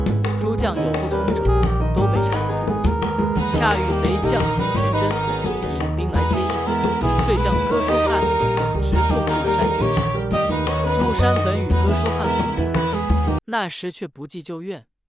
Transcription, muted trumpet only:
1.12 B4
1.31 A#4
1.48 G#4
1.67 G4
1.83 E4
2.00 G4
2.16 A#4
2.35 B4
2.51 D#4
2.70 G#4
2.87 A#4
3.40 B4
3.56 G#4
3.74 A#4
3.92 G4
4.09 G#4
4.25 A#4
4.59 B4
4.76 C#5
4.94 B4
5.10 A#4
5.45 G#4
6.15 B4
6.34 G#4
6.67 A#4
7.03 G#4
7.37 B4
7.71 C#5
7.89 D#5
8.07 A#4
8.94 A#4
9.11 G4
9.29 A#4
9.46 A#4
9.82 C#5
10.33 D#5
10.51 B4
10.68 C#5
10.86 B4
11.20 D#5
11.72 B4
11.89 G#4
12.23 A#4
12.75 B4
12.94 G#4
13.28 G4

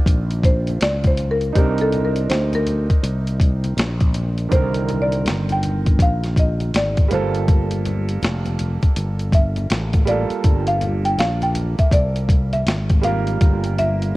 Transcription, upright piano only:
Already playing: D#3 C4 D4 F4
1.53 C4 D4 D#4
1.58 A#4
4.49 D3 D#3 C4
4.55 A#4
7.08 G3 A#3 F4
7.14 A4
10.05 G3 A#3 F4
10.11 A4
13.01 G3 A#3 F4
13.07 A#4

